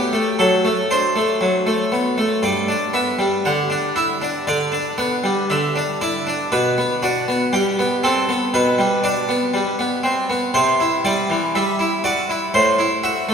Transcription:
Already playing: B3 G4
0.13 A3
0.39 F#3 A4
0.65 A3
0.91 D4 C5
1.16 A3
1.41 F#3
1.67 A3
1.92 B3
2.18 A3
2.43 G2 D5
2.68 D4
2.94 B3 E5
3.19 G3
3.45 D3 F#5
3.70 D4
3.96 E4 E5
4.22 D4
4.47 D3 D5
4.72 D4
4.98 B3 F#5
5.24 G3
5.50 D3 E5
5.76 D4
6.01 E4 D5
6.27 D4
6.52 B2 B4
6.78 B3
7.02 D4 F#4
7.28 B3
7.53 G3 G4
7.79 B3
8.03 C4 A4
8.29 B3
8.54 B2 B4
8.78 G3
9.04 D4 D5
9.29 B3
9.54 G3
9.79 B3
10.03 C4
10.30 B3
10.54 C3 C5
10.80 E4
11.05 G3 D5
11.30 E3
11.55 G3 E5
11.79 E4
12.04 F#4 D5
12.29 E4
12.54 A2 C5
12.79 E4
13.03 F#4 E5
13.29 A3

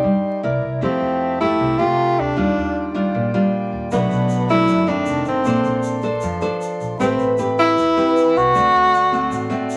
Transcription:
Already playing: D#4 G4 D5 C6
0.04 G2 G3
0.42 C2 E4 A#4 D5 A#5
0.62 C2
0.81 F2 F3 A3 C4 E4 G4 E5 A5
1.02 F2
1.41 A3 E4 G4
1.60 C2 C3
1.79 A3 F4 G4
2.18 D2 D4
2.36 D#2 D#3 G3 D4 F4 D5 G5
2.57 D#2
2.94 G3 D4 F4
3.14 A#1 A#2
3.34 G3 D4 F4
3.72 D#2
3.91 B1 B2 F#3 A3 B3 D4 A4 D5 B5, shaker
4.10 B1, shaker
4.29 shaker
4.49 F#3 A3 D4 E4, shaker
4.68 F#1 F#2, shaker
4.87 D#3 A3 C4 D4, shaker
5.05 F1 F4 D#5 A5, shaker
5.25 G1 C4, shaker
5.43 A#1 A#3 D4 A4 D5 C6, shaker
5.47 C5
5.64 A#1, shaker
5.83 shaker
6.02 D4 A4 C5, shaker
6.21 F2 F3, shaker
6.41 D4 A4 C5, shaker
6.61 shaker
6.80 A#1, shaker
6.98 A1 A3 C4 G4 B4 B5, shaker
7.19 A1, shaker
7.38 C4 G4 B4, shaker
7.58 E4, shaker
7.77 E2 E3, shaker
7.97 C4 G4 B4, shaker
8.17 shaker
8.35 C2 F#4, shaker
8.53 D2 D3 A3 C4 F#4 D5 C6, shaker
8.74 D2, shaker
8.94 shaker
9.12 A3 C4 F#4, shaker
9.30 A1 A2, shaker
9.50 A3 C4 F#4, shaker
9.70 shaker

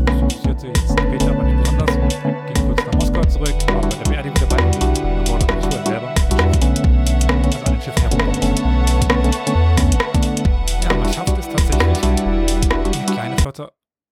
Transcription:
Already playing: B1 D3 E4 F#5
0.07 D3 A3 B3 C#4, cross-stick
0.14 B4 A5
0.22 D3 A3 B3 C#4
0.30 open hi-hat
0.44 D3 A3 B3 C#4, kick
0.75 A1, kick, cross-stick, open hi-hat
0.89 F#1 D3 A3 B3 C#4
0.94 F#1 C#5, cross-stick
1.20 F#1 D3 A3 B3 C#4, open hi-hat
1.43 B1
1.65 cross-stick, open hi-hat
1.80 kick
1.87 D3 A3 B3 C#4, cross-stick
2.02 D3 A3 B3 C#4
2.10 open hi-hat
2.25 D3 A3 B3 C#4
2.55 A1 D3 A3 B3 C#4, kick, cross-stick, open hi-hat
2.70 F#1
2.78 cross-stick
2.92 D3 A3 B3 D4, kick
3.01 F#1, open hi-hat
3.15 F#1, cross-stick
3.23 E1 G3 B4 E5 F#5, kick
3.46 open hi-hat
3.60 F#5, closed hi-hat
3.67 G3 D4 E4 F#4, cross-stick
3.83 G3 D4 E4 F#4, closed hi-hat
3.91 open hi-hat
4.05 G3 D4 E4 F#4, kick, closed hi-hat
4.36 D1, kick, cross-stick, open hi-hat
4.50 B1 G3 D4 E4 F#4, closed hi-hat
4.56 E2 E5, cross-stick
4.73 closed hi-hat
4.81 B1 G3 D4 E4 F#4, open hi-hat
4.96 closed hi-hat
5.04 E1
5.26 open hi-hat
5.41 kick, closed hi-hat
5.49 G3 D4 E4 F#4, cross-stick
5.63 G3 D4 E4 F#4, closed hi-hat
5.71 open hi-hat
5.86 G3 D4 E4 F#4, closed hi-hat
6.16 D1, kick, cross-stick, open hi-hat
6.31 B1 G3 D4 E4 F#4, closed hi-hat
6.39 E2, cross-stick
6.53 kick, closed hi-hat
6.61 B1 D3 A3 B3 C#4, open hi-hat
6.76 closed hi-hat
6.84 B1 A4 C#5, kick
7.07 open hi-hat
7.21 closed hi-hat
7.29 D3 A3 B3 C#4 B4, cross-stick
7.44 D3 A3 B3 C#4, closed hi-hat
7.52 open hi-hat
7.66 D3 A3 B3 C#4 A5, kick, closed hi-hat
7.97 A1, kick, cross-stick, open hi-hat
8.11 F#1 D3 A3 B3 C#4, closed hi-hat
8.17 F#1 C#6, cross-stick
8.34 closed hi-hat
8.42 F#1 D3 A3 B3 C#4, open hi-hat
8.57 closed hi-hat
8.65 B1
8.87 open hi-hat
9.02 kick, closed hi-hat
9.10 D3 A3 B3 C#4, cross-stick
9.24 D3 A3 B3 C#4, closed hi-hat
9.32 open hi-hat
9.47 D3 A3 B3 C#4, closed hi-hat
9.55 E2
9.77 D3 A3 B3 C#4, kick, cross-stick, open hi-hat
9.92 F#1, closed hi-hat
10.00 cross-stick
10.14 D3 A3 B3 D4, kick, closed hi-hat
10.23 open hi-hat
10.37 closed hi-hat
10.45 E1 G3 E4 B4, kick
10.68 open hi-hat
10.73 G3
10.82 closed hi-hat
10.90 G3 D4 E4 F#4 D5, cross-stick
11.04 G3 D4 E4 F#4, closed hi-hat
11.13 open hi-hat
11.27 G3 D4 E4 F#4, kick, closed hi-hat
11.58 D1, kick, cross-stick, open hi-hat
11.72 B1 G3 D4 E4 F#4, closed hi-hat
11.80 E2, cross-stick
11.95 closed hi-hat
12.03 B1 G3 D4 E4 F#4, open hi-hat
12.09 F#5
12.17 closed hi-hat
12.26 E1 E5
12.48 open hi-hat
12.63 kick, closed hi-hat
12.70 G3 D4 E4 F#4, cross-stick
12.85 G3 D4 E4 F#4, closed hi-hat
12.93 open hi-hat
13.08 G3 D4 E4 F#4, closed hi-hat
13.38 D1, kick, cross-stick, open hi-hat

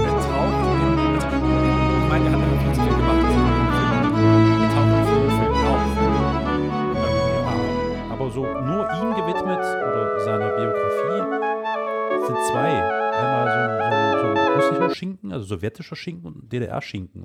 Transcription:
0.05 C#2 C#3 E3 G#3 E4 G#4 G#5
0.17 E3 G#3 C#4 F#4 G#4 F#5
0.28 E3 G#3 E4 E5
0.40 E3 G#3 C#4 G#4
0.50 E3 G#3 E4 G#4 G#5
0.62 E3 G#3 C#4 F#4 G#4 F#5
0.74 E3 G#3 E4 E5
0.85 E3 G#3 C#4 G#4
0.96 E3 G#3 D#4 E4 D#5
1.08 E3 G#3 C#4 G#4
1.19 E3 G#3 C#4 E4 C#5
1.30 E3 G#3 C#4 G#4 C#5
1.41 C2 C3 F#3 G#3 C4 D#4 F#4 D#5
1.54 D#3 F#3 D#4 G#4
1.65 F#3 G#3 C4 F#4
1.77 D#3 F#3 D#4 G#4
1.87 F#3 G#3 C4 F#4
1.99 D#3 F#3 D#4 G#4
2.10 F#3 G#3 C4 F#4
2.21 D#3 F#3 D#4 G#4
2.32 C#2 C#3 G#3 E4
2.44 E3 C#4 G#4
2.55 G#3 E4
2.66 E3 C#4 G#4
2.77 B1 B2 D3 G#3 B3 E4 G#4 G#5
2.90 E3 B3 D4 F#4 G#4 F#5
3.00 D3 G#3 B3 E4 E5
3.12 E3 B3 D4 G#4
3.23 D3 G#3 B3 E4 G#4 G#5
3.35 E3 B3 D4 F#4 G#4 F#5
3.45 D3 G#3 B3 E4 E5
3.56 E3 B3 D4 G#4
3.68 D3 G#3 B3 D4 E4 D5
3.80 E3 B3 D4 G#4
3.90 D3 G#3 B3 C#4 E4 C#5
4.02 E3 B3 D4 G#4 D5
4.13 A1 A2 A3 E4 E5
4.25 E3 C#4 A4
4.36 A3 E4
4.47 E3 C#4 A4
4.58 A3 E4
4.69 E3 C#4 A4
4.81 A3 E4
4.92 E3 C#4 A4
5.04 A3 E4 G#4 G#5
5.16 E3 C#4 A4
5.27 A3 E4 A4 A5
5.39 E3 C#4 A4
5.50 C#2 E3 A3 C#4 E4 B4 B5
5.62 A4 A5
5.73 G#4 G#5
5.96 E3 A3 C#4 E4 A4 A5
6.01 A4
6.10 G#4 G#5
6.20 F#4 F#5
6.33 E4 E5
6.44 D2 F#3 B3 D4 D5
6.70 F#4 F#5
6.93 E1 E2 E3 A3 B3 E4 C#5 C#6
7.43 E3 A3 B3 E4 B4 B5
7.93 E3 G#3 B3 E4
8.41 A3 C#4 A4 C#5 C#6
8.54 D5
8.65 E5
8.89 F#5
9.00 B4
9.12 A5
9.34 F#3 D4 A4 A5 D6
9.47 G#5
9.59 F#5
9.80 G#3 D4 B4 E5 D6
10.17 D5
10.26 B4 E5 D6
10.40 F#5
10.51 E5
10.72 B4 D5 D6
10.98 C#5
11.09 E5
11.19 A3 C#4 A4 E5 C#6
11.31 F#5
11.42 G#5
11.64 A4 A5 C#6
11.75 D5
11.87 C#5
12.09 D4 F#4 C#5 D6
12.22 B4
12.33 A5
12.54 C#4 E4 C#5 G#5 E6
12.90 F#5
13.01 G#5
13.12 A5
13.23 G#5
13.46 F#5
13.68 E5
13.80 G#5
13.91 C#3 C#4 E4 C#5 A5 E6
14.14 D5
14.24 C#5
14.35 C#5 A5 E6
14.48 B4
14.59 C#5
14.81 B4

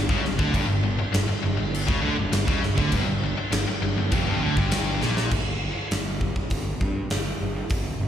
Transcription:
0.09 C#2 C#3, kick
0.24 G1 G2, snare
0.39 D2 D3, kick
0.53 G1 G2, kick, crash
0.68 G1 G2
0.83 G1 G2
0.99 muted distorted electric guitar stroke, muted picked electric bass stroke
1.13 G1 G2, snare, crash
1.28 muted distorted electric guitar stroke, muted picked electric bass stroke
1.43 G1 G2
1.57 G1 G2
1.75 crash
1.87 C#2 C#3, kick
2.02 D2 D3
2.18 G1 G2
2.32 G1 G2, snare, crash
2.47 C#2 C#3, kick
2.63 G1 G2, snare
2.78 D2 D3, kick
2.92 G1 G2, kick, crash
3.07 G1 G2
3.21 G1 G2
3.35 muted picked electric bass stroke, muted distorted electric guitar stroke
3.52 G1 G2, snare, crash
3.67 muted picked electric bass stroke, muted distorted electric guitar stroke
3.81 G1 G2
3.97 G1 G2
4.12 F1 F2, kick, crash
4.26 G1 G2
4.41 D2 D3
4.57 G1 G2, kick
4.71 snare, crash
5.01 A#1 A#2, snare
5.17 snare
5.31 G1, kick, crash
5.91 G1, snare, open hi-hat
6.21 kick
6.36 kick
6.50 G1, kick, open hi-hat
6.80 G2, kick
7.10 G1, snare, open hi-hat
7.41 G1
7.70 G1, kick, open hi-hat
8.00 G1

